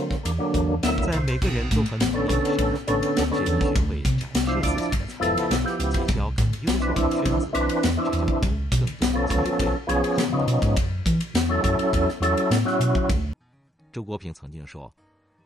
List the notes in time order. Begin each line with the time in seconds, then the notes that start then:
Already playing: D3 F#3 A#3 C4
0.11 kick, snare
0.23 E2 A#3 D4, hi-hat pedal, ride
0.38 D3 F#3 A#3 D4
0.54 E2, kick, hi-hat pedal, ride
0.83 D2 D3 F#3 A#3 E4 E5, snare, hi-hat pedal, ride
0.98 kick
1.12 C2 A#3 E4 C5, hi-hat pedal, ride
1.28 ride
1.42 B1, kick, crash
1.71 A2, kick, snare, hi-hat pedal, ride
1.86 ride
2.00 A1, snare, ride
2.14 D3 B3 C#4 A4
2.27 B1 D3 B3 C#4 A4, kick, hi-hat pedal, ride
2.45 ride
2.59 A1, kick, ride
2.74 snare
2.88 A1 D3 B3 C#4 A4, hi-hat pedal, ride
3.03 ride
3.17 D2, snare, ride
3.31 D3 B3 C#4 A4, snare
3.46 E2, hi-hat pedal, ride
3.61 muted fingered electric bass stroke, kick
3.75 D2, kick, ride
4.05 C3, kick, snare, hi-hat pedal, ride
4.21 ride
4.34 C2, snare, ride
4.47 F3 D4 E4 C5
4.62 D2 F3 D4 E4 D5, kick, hi-hat pedal, ride
4.78 muted fingered electric bass stroke, ride
4.92 G1, kick, ride
5.08 snare
5.20 F1 F3 B3 E4 A4, hi-hat pedal, ride
5.37 ride
5.50 B1, snare, ride
5.64 F3 B3 E4 G4, snare
5.79 C#2, hi-hat pedal, ride
5.94 muted fingered electric bass stroke, kick, ride
6.08 C2, kick, ride
6.38 A2, kick, snare, hi-hat pedal, ride
6.53 ride
6.67 B1, snare, ride
6.80 E3 C4 D4 B4
6.95 C2 E3 C4 D4 E4, kick, hi-hat pedal, ride
7.11 ride
7.25 B1, kick, ride
7.53 B1 E3 C4 D4 B4, hi-hat pedal, ride
7.69 ride
7.83 E2, snare, ride
7.97 E3 C4 D4 E4
8.13 E2, hi-hat pedal, ride
8.28 muted fingered electric bass stroke, kick
8.42 C#2, kick, ride
8.72 B2, kick, snare, hi-hat pedal, ride
8.87 ride
9.00 B1, snare, ride
9.14 F3 B3 C#4 A4
9.28 C#2 F3 B3 C#4 A4, kick, hi-hat pedal, ride
9.45 ride
9.59 B1, kick, ride
9.87 B1 F3 B3 C#4 G#4, hi-hat pedal, ride
10.04 ride
10.17 D#3, snare, ride
10.32 C#3 F3 B3 C#4 D#4
10.47 B2, hi-hat pedal, ride
10.62 G#2, kick, ride
10.77 F#2, kick, ride
11.06 E3, kick, hi-hat pedal, ride
11.21 ride
11.34 E2, snare, ride
11.49 F#3 C#4 E4 A4
11.62 F#2 F#3 C#4 E4 A4, kick, hi-hat pedal, ride
11.79 muted fingered electric bass stroke, ride
11.93 E2, kick, ride
12.09 snare
12.20 E2 F#3 C#4 E4 A4, hi-hat pedal, ride
12.37 ride
12.50 A2, snare, ride
12.65 F#3 C#4 E4 F#4, snare
12.80 B2, hi-hat pedal, ride
12.95 kick
13.09 D2, kick, ride